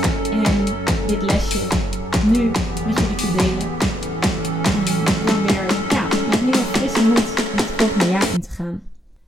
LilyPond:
<<
  \new Staff \with { instrumentName = "Ambient pad" } { \clef bass \time 4/4 \key fis \phrygian \tempo 4 = 143 << { <cis' a'>1 | <b g'>1 | <cis' a'>1~ | <cis' a'>1~ |
<cis' a'>1 | } \\ { <fis, fis>1 | <e, e>1 | <a, e>1 | <fis, fis>1~ |
<fis, fis>1 | } >> }
  \new DrumStaff \with { instrumentName = "Drums" } \drummode { \time 4/4 <hh bd sn>8 hh8 <hh bd sn>8 hh8 <hh bd sn>8 hh8 <hh bd sn>8 hho8 | <hh bd sn>8 hh8 <hh bd sn>8 hh8 <hh bd sn>8 hh8 <hh bd sn>8 hho8 | <hh bd sn>8 hh8 <hh bd sn>8 hh8 <hh bd sn>8 hh8 <hh bd sn>8 hho8 | <hh bd sn>8 <hh sn>8 <hh bd sn>8 <hh sn>8 <hh bd sn>8 <hh sn>8 <hh bd sn>8 <hho sn>8 |
<hh bd sn>8 <hh sn>8 <hh bd sn>8 <hh sn>8 <hh bd sn>8 <hh sn>8 <hh bd sn>8 <hho sn>8 | }
>>